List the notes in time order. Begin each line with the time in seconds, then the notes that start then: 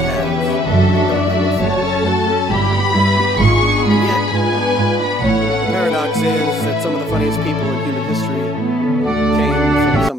Already playing: E1 E2 E3 C#5 F#5
0.00 C#4 G4
0.21 E2 G4 B4 E5
0.44 C#4 G4
0.66 F#1 F#2 D4 F#4 A4
0.90 D4 F#4
1.13 F#2 F#4 D5
1.35 D4 F#4
1.60 F#1 F#2 A3 F#4 C#5 A5
1.83 C#4 A4
2.05 F#2 A3 F#4 A4
2.28 C#4 A4
2.50 G1 G2 G3 E4 G4 B5
2.73 B3 G4
2.95 G2 G3 E4 B4
3.18 B3 G4
3.39 G#1 G#2 G#3 F4 G#4 C#6
3.62 B3 D4
3.87 G#2 G#3 D4 F4 B5
4.10 B3 D4
4.30 G#2 G#3 F4 B4 G#5
4.54 B3 D4
4.77 G#2 G#3 D4 F4
5.00 B3 D4 B5
5.23 A1 A2 A3 E4 C#5 F#5
5.45 A3 C#4 A4
5.68 A2 A3 C#4 E4 B4
5.91 A3 C#4 A4 G5
6.14 A2 E3 A3 E4 F#5
6.38 A3 C#4 A4
6.62 A2 A3 C#4 E4 E5
6.86 A3 C#4 A4
7.11 A1 A2 A3 E4 A4 D5
7.36 E3 C#4 A4
7.60 A2 A3 C#4 E4 C#5
7.84 A3 C#4 A4
8.08 A2 E3 A3 E4
8.33 A3 C#4 A4
8.57 A2 A3 B3 C#4 E4
8.81 A3 C#4 A4
8.86 D3
8.90 A3
8.95 D4
8.99 F#4
9.04 D2 A3 D4 F#4 A4 D5 F#5
9.28 A5
9.48 D4 A4 D5 F#5
9.76 A2
9.80 A3
9.85 C#4
9.89 A2 G4 A4
9.94 A1 C#4 G4 C#5 E5 G5